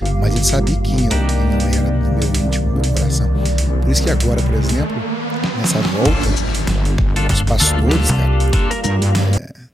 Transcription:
0.00 1.08 G1 medium
0.00 1.07 G3 medium
0.00 1.07 A#3 medium
0.00 1.07 F4 medium
0.00 3.11 G4 medium
0.00 2.37 F5 medium
0.05 closed hi-hat soft
0.36 closed hi-hat soft
0.49 closed hi-hat medium
0.67 closed hi-hat soft
0.98 closed hi-hat soft
1.10 4.82 C2 medium
1.10 4.78 C3 medium
1.10 4.82 D#3 medium
1.10 4.78 D#3 medium
1.10 6.03 A#3 medium
1.10 4.78 A#3 medium
1.10 6.03 D4 medium
1.10 6.03 D#4 medium
1.10 6.03 G4 medium
1.10 4.78 D5 medium
1.10 closed hi-hat medium
1.10 riser medium
1.29 closed hi-hat soft
1.60 closed hi-hat soft
1.65 4.82 D5 medium
1.73 closed hi-hat medium
2.22 closed hi-hat soft
2.34 closed hi-hat medium
2.53 closed hi-hat soft
2.84 closed hi-hat soft
2.97 closed hi-hat medium
3.45 closed hi-hat soft
3.58 closed hi-hat medium
4.07 closed hi-hat soft
4.20 closed hi-hat medium
4.38 closed hi-hat soft
4.69 closed hi-hat soft
5.44 snare medium
5.64 snare medium
5.70 snare medium
5.74 snare medium
5.81 snare soft
5.85 snare medium
5.93 snare soft
6.05 6.35 G1 loud
6.05 9.38 G3 medium
6.05 6.24 A#3 loud
6.05 9.38 A#3 medium
6.05 6.24 D4 medium
6.05 9.38 F4 medium
6.05 6.24 F4 medium
6.05 9.38 G4 medium
6.05 6.24 A4 medium
6.05 kick loud
6.05 closed hi-hat medium
6.05 crash loud
6.05 impact medium
6.17 9.38 F5 medium
6.23 closed hi-hat medium
6.36 shaker medium
6.55 closed hi-hat soft
6.67 6.96 G1 loud
6.67 snare loud
6.67 closed hi-hat medium
6.85 closed hi-hat soft
6.98 7.27 G1 loud
6.98 kick loud
6.98 snare medium
7.16 7.26 A#3 medium
7.16 7.26 D4 medium
7.16 7.26 F4 medium
7.16 7.26 A4 medium
7.16 closed hi-hat medium
7.29 7.58 G1 loud
7.29 7.41 A#3 medium
7.29 7.41 D4 medium
7.29 7.41 F4 medium
7.29 7.41 A4 medium
7.29 kick loud
7.29 closed hi-hat medium
7.47 snare soft
7.47 closed hi-hat soft
7.60 8.06 D2 loud
7.60 7.79 A#3 medium
7.60 7.79 D4 medium
7.60 7.79 F4 medium
7.60 7.79 A4 medium
7.60 shaker medium
7.91 8.50 A#3 medium
7.91 8.50 D4 medium
7.91 8.50 F4 medium
7.91 8.67 G4 medium
7.91 8.50 A4 medium
7.91 snare loud
7.91 closed hi-hat medium
8.09 8.51 C2 loud
8.09 closed hi-hat soft
8.40 closed hi-hat soft
8.53 8.71 A#3 loud
8.53 8.71 D4 medium
8.53 8.71 F4 medium
8.53 8.71 A4 loud
8.53 kick loud
8.53 closed hi-hat medium
8.71 8.79 A#4 medium
8.71 closed hi-hat medium
8.84 9.38 G2 loud
8.84 8.95 A#4 medium
8.84 shaker medium
9.02 closed hi-hat soft
9.15 snare loud
9.15 closed hi-hat medium
9.33 closed hi-hat soft

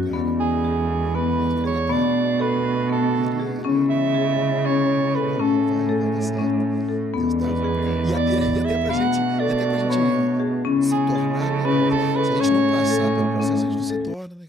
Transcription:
0.13 1.91 E2 medium
0.13 1.87 D3 medium
0.13 1.88 G#3 medium
0.13 0.41 B3 medium
0.13 1.87 E4 medium
0.40 1.17 G#4 medium
0.64 0.92 G#4 medium
1.14 1.42 B3 medium
1.14 1.65 B4 medium
1.64 1.78 G#4 medium
1.64 1.93 C#5 medium
1.89 3.63 B2 medium
1.89 3.66 B2 medium
1.89 3.63 A3 medium
1.89 2.16 B3 medium
1.89 3.63 D4 medium
1.89 2.43 D5 loud
2.39 2.67 A4 medium
2.39 2.90 B4 medium
2.89 3.17 B3 medium
2.89 3.43 A4 medium
3.40 3.53 G#4 medium
3.64 5.41 C#3 medium
3.64 6.98 C#3 medium
3.64 5.38 G#3 medium
3.64 3.92 C#4 medium
3.64 5.38 E4 medium
3.90 4.67 E5 medium
4.14 4.42 G#4 medium
4.65 4.92 C#4 medium
4.65 5.17 C#5 medium
5.15 5.28 A4 medium
5.15 5.42 B4 medium
5.39 7.16 A2 medium
5.39 6.98 A3 medium
5.39 5.67 C#4 medium
5.39 5.97 A4 medium
5.39 6.98 G#5 medium
5.89 6.16 A4 medium
6.38 6.66 C#4 medium
6.89 7.03 A4 medium
7.14 8.91 E2 medium
7.14 8.88 D3 medium
7.14 8.88 G#3 medium
7.14 7.41 B3 medium
7.14 8.88 E4 medium
7.40 8.17 B4 medium
7.64 7.92 G#4 medium
8.15 8.42 B3 medium
8.15 8.40 D5 medium
8.41 8.67 D5 medium
8.65 8.78 G#4 medium
8.65 8.90 E5 medium
8.89 10.63 B2 medium
8.89 10.67 B2 medium
8.89 10.63 A3 medium
8.89 9.17 B3 medium
8.89 10.62 D4 medium
8.89 9.42 F#5 medium
9.40 9.67 A4 medium
9.40 9.90 D5 medium
9.90 10.17 B3 medium
9.90 10.42 C#5 medium
10.40 10.53 G#4 medium
10.65 14.11 C#3 medium
10.65 12.42 C#3 medium
10.65 12.38 G#3 medium
10.65 10.92 C#4 medium
10.65 12.38 E4 medium
10.91 11.37 G#4 medium
11.15 11.42 G#4 medium
11.41 11.67 A4 medium
11.65 11.92 C#4 medium
11.65 11.90 B4 medium
11.91 12.18 A4 medium
12.15 12.28 A4 medium
12.15 12.42 B4 medium
12.40 14.11 A2 medium
12.40 14.13 A3 medium
12.40 12.67 C#4 medium
12.40 13.65 C#5 medium
12.40 14.14 G#5 medium
12.90 13.17 A4 medium
13.40 13.67 C#4 medium
13.90 14.04 A4 medium

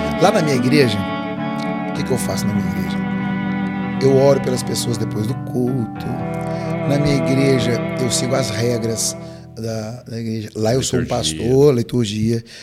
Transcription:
0.00 1.99 D2 medium
0.00 0.30 D3 medium
0.00 0.50 F#3 soft
0.00 0.54 A3 medium
0.00 0.55 C#4 medium
0.24 0.85 A2 medium
0.51 0.85 F#3 soft
0.51 0.82 B3 medium
0.51 0.82 D4 medium
0.79 1.13 D3 soft
0.79 1.37 A3 medium
0.79 1.36 C#4 medium
1.07 1.41 A2 soft
1.37 1.99 D3 soft
1.37 1.86 A3 medium
1.37 1.88 C#4 medium
1.65 1.99 F#3 soft
1.86 1.97 A3 soft
1.86 1.97 C#4 soft
1.94 5.84 E2 medium
1.94 5.29 G3 medium
1.94 5.29 B3 medium
2.23 2.59 B2 soft
2.53 2.90 D3 soft
2.86 3.21 B2 soft
3.18 3.87 D3 soft
3.49 4.17 G3 soft
3.82 4.58 B2 medium
4.18 4.58 G3 soft
4.54 4.95 D3 soft
4.91 5.34 B2 soft
5.28 6.13 D3 soft
5.67 6.13 G3 soft
5.95 9.85 E2 soft
6.08 9.17 E3 medium
6.08 9.17 G3 medium
6.19 10.09 B2 soft

